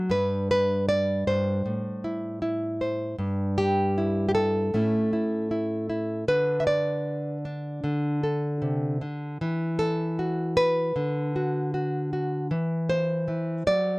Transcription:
0.00 0.11 A4 medium
0.10 1.26 G2 medium
0.10 0.50 B4 medium
0.51 0.88 B4 medium
0.89 1.27 D5 loud
1.27 1.65 G2 medium
1.27 2.80 C5 medium
1.66 3.15 A2 medium
2.04 2.41 E4 soft
2.42 3.15 E4 soft
2.81 3.15 C5 soft
3.19 4.73 G2 medium
3.58 4.27 G4 medium
3.98 4.70 E4 soft
4.29 4.34 G4 medium
4.35 6.28 A4 medium
4.74 6.24 A2 medium
4.74 6.24 A3 soft
4.74 6.24 C#4 soft
4.74 5.12 E4 soft
5.13 5.50 E4 soft
5.51 5.88 E4 soft
5.90 6.24 E4 soft
6.28 7.82 D3 medium
6.28 7.37 B4 loud
6.60 6.66 E5 medium
6.67 7.83 D5 medium
7.45 8.23 D4 soft
7.84 9.00 D3 medium
8.23 9.36 A4 soft
8.62 9.01 C3 medium
9.01 9.40 D3 medium
9.41 10.92 E3 medium
9.79 10.56 A4 medium
10.19 10.92 F#4 soft
10.57 12.51 B4 medium
10.96 12.51 D3 medium
11.36 11.73 F#4 soft
11.74 12.12 F#4 medium
12.13 12.47 F#4 soft
12.51 13.27 E3 medium
12.89 13.98 C5 loud
13.28 13.66 E3 medium
13.67 13.98 F#3 medium
13.67 13.98 D5 loud

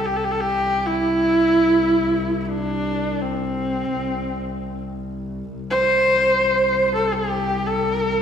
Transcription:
0.00 5.53 C2 medium
0.06 0.18 G4 medium
0.17 0.26 A4 medium
0.25 0.33 G4 medium
0.32 0.42 A4 medium
0.40 0.87 G4 loud
0.86 2.41 E4 loud
2.41 2.50 E4 medium
2.49 3.23 D4 medium
3.22 4.84 C4 medium
5.54 8.22 C2 medium
5.71 6.93 C5 loud
6.95 7.15 A4 medium
7.14 7.68 G4 medium
7.67 8.22 A4 medium

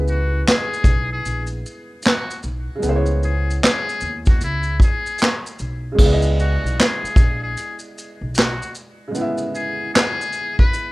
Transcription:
0.00 0.42 C#2 medium
0.00 2.74 C#3 medium
0.00 2.77 G#3 medium
0.00 2.79 B3 medium
0.00 2.81 E4 medium
0.00 2.82 B4 medium
0.08 0.44 F#4 medium
0.08 shaker soft
0.48 1.08 G#4 medium
0.48 snare loud
0.48 clap medium
0.48 closed hi-hat medium
0.48 shaker medium
0.73 shaker soft
0.84 1.22 B1 medium
0.84 kick medium
0.84 shaker medium
1.13 1.47 G#4 medium
1.25 1.62 A#1 medium
1.25 closed hi-hat soft
1.25 shaker medium
1.47 shaker soft
1.66 shaker soft
2.03 2.41 F#4 medium
2.03 snare loud
2.03 closed hi-hat medium
2.03 shaker medium
2.07 clap medium
2.31 shaker soft
2.43 2.67 B1 medium
2.43 shaker soft
2.76 5.90 C#3 medium
2.76 5.93 G#3 medium
2.83 3.58 C#2 loud
2.83 5.95 B3 medium
2.83 5.96 E4 medium
2.83 closed hi-hat medium
2.83 shaker medium
2.89 2.94 C5 medium
2.96 6.01 C#5 medium
3.06 shaker soft
3.23 3.59 G#4 medium
3.23 shaker soft
3.50 shaker soft
3.64 4.24 G#4 medium
3.64 snare loud
3.64 clap medium
3.64 closed hi-hat medium
3.64 shaker medium
3.89 shaker soft
4.01 4.38 D#2 loud
4.01 shaker medium
4.26 4.41 F#4 medium
4.26 kick medium
4.26 shaker soft
4.41 4.78 C#2 medium
4.41 4.78 E4 medium
4.41 closed hi-hat medium
4.41 shaker medium
4.63 shaker soft
4.80 5.42 G#4 medium
4.80 kick medium
4.80 shaker medium
5.06 shaker soft
5.18 snare medium
5.18 closed hi-hat medium
5.18 shaker medium
5.22 clap medium
5.46 shaker soft
5.59 5.96 B1 medium
5.59 shaker soft
5.92 9.06 C#3 medium
5.92 9.09 G#3 medium
5.99 6.59 C#2 loud
5.99 9.11 B3 medium
5.99 9.12 E4 medium
5.99 kick loud
5.99 crash medium
6.05 6.10 D5 medium
6.12 9.17 D#5 medium
6.22 shaker soft
6.39 6.75 F#4 medium
6.39 shaker soft
6.64 6.77 B1 medium
6.64 shaker soft
6.80 7.39 G#4 medium
6.80 snare loud
6.80 clap medium
6.80 closed hi-hat medium
6.80 shaker medium
7.04 muted upright bass stroke soft
7.04 shaker soft
7.16 7.54 A#1 medium
7.16 kick loud
7.16 shaker medium
7.43 7.78 G#4 medium
7.57 closed hi-hat medium
7.57 shaker medium
7.79 shaker soft
7.98 shaker medium
8.21 8.58 B1 medium
8.35 8.72 F#4 medium
8.35 snare loud
8.35 closed hi-hat medium
8.35 shaker medium
8.39 clap medium
8.62 shaker soft
8.75 shaker soft
9.08 10.91 C#3 medium
9.08 10.91 G#3 medium
9.15 10.91 B3 medium
9.15 10.91 E4 medium
9.15 closed hi-hat medium
9.15 shaker medium
9.21 10.91 E5 medium
9.38 shaker soft
9.55 9.90 G#4 medium
9.55 shaker soft
9.94 10.54 G#4 medium
9.94 snare loud
9.94 clap medium
9.94 closed hi-hat medium
9.94 shaker medium
10.21 shaker soft
10.33 shaker soft
10.59 10.91 B4 medium
10.59 kick medium
10.73 closed hi-hat medium
10.73 shaker medium

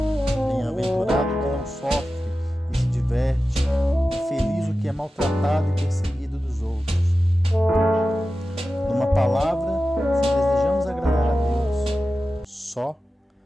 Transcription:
0.00 0.25 G#1 medium
0.00 1.11 F#3 medium
0.00 1.10 A3 soft
0.00 1.10 C4 medium
0.00 0.20 D#4 medium
0.00 1.10 D#4 medium
0.18 0.37 C#4 medium
0.27 1.07 A1 medium
0.27 snare medium
0.27 hi-hat pedal soft
0.36 0.62 C4 medium
0.61 0.77 D#3 medium
0.76 1.05 F#3 medium
0.82 snare soft
1.04 1.23 A3 medium
1.09 1.61 C#2 medium
1.09 3.40 E3 medium
1.09 3.40 G#3 medium
1.09 3.40 B3 medium
1.09 3.40 D#4 medium
1.09 brush sweep soft
1.09 snare soft
1.22 1.41 G#3 medium
1.42 1.57 C#3 medium
1.65 muted upright bass stroke soft
1.90 2.71 E2 medium
1.90 snare medium
1.90 hi-hat pedal medium
2.73 3.53 B1 medium
2.73 brush sweep soft
2.73 snare soft
3.56 4.07 C#2 medium
3.56 snare medium
3.56 hi-hat pedal medium
3.65 3.94 C#4 medium
3.92 4.70 E4 medium
4.11 muted upright bass stroke soft
4.11 snare soft
4.38 4.90 G#2 medium
4.38 brush sweep soft
4.38 snare soft
4.95 muted upright bass stroke soft
5.19 6.01 F#2 medium
5.19 6.03 F#3 soft
5.19 6.03 G#3 soft
5.19 6.03 B3 soft
5.19 6.04 D4 medium
5.19 snare soft
5.19 hi-hat pedal soft
5.77 snare soft
6.04 6.86 C#2 medium
6.04 brush sweep soft
6.04 snare soft
6.88 7.70 F2 medium
6.88 snare medium
6.88 hi-hat pedal medium
7.45 snare soft
7.52 8.28 A3 loud
7.69 11.02 E3 medium
7.69 brush sweep soft
7.74 8.80 F#2 medium
7.74 9.95 A3 soft
7.74 11.04 G#4 soft
7.80 9.98 C#4 medium
8.57 snare soft
8.57 hi-hat pedal soft
8.64 9.48 C#4 medium
8.83 9.09 G#2 medium
9.11 9.37 G2 medium
9.39 11.00 C#2 medium
9.39 brush sweep soft
9.39 snare soft
9.46 10.05 E4 medium
9.97 11.05 A3 soft
9.97 11.05 B3 soft
9.97 11.06 C#4 soft
10.03 10.81 C#4 medium
10.22 snare soft
10.22 hi-hat pedal medium
10.85 11.14 B3 medium
11.04 12.37 C#2 medium
11.04 12.45 B2 soft
11.04 12.45 E3 soft
11.04 12.45 G#3 soft
11.04 12.45 D#4 medium
11.04 brush sweep soft
11.13 11.68 A#3 medium
11.66 12.45 G#3 medium
11.86 snare soft
11.86 hi-hat pedal soft

